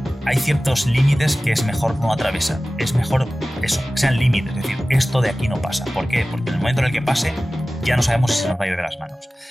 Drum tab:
HH |o-o-o-o-|o-o-o-o-|o-o-o-o-|o-o-o-o-|
SD |--o---o-|--o---o-|--o---o-|--o---o-|
BD |o--oo--o|o--oo--o|o--oo--o|o--oo--o|

HH |o-o-o-o-|o-o-o-o-|o-o-o-o-|
SD |--o---o-|--o---o-|oo-oo-oo|
BD |o--oo--o|o--oo--o|o---o---|